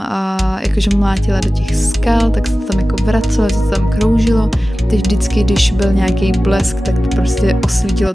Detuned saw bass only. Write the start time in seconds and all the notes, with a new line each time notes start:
0.39 G#1
0.65 G#1
0.91 G#1
1.17 G#1
1.42 G#1
1.68 G#1
1.94 G#1
2.07 G#1
2.20 G#1
2.46 G#1
2.72 G#1
2.98 G#1
3.24 G#1
3.49 G#1
3.75 G#1
4.01 G#1
4.14 G#1
4.27 G#1
4.53 A#1
4.79 A#1
5.05 A#1
5.30 A#1
5.56 A#1
5.82 A#1
6.08 A#1
6.21 A#1
6.34 A#1
6.60 A#1
6.86 A#1
7.12 A#1
7.37 A#1
7.63 A#1
7.89 A#1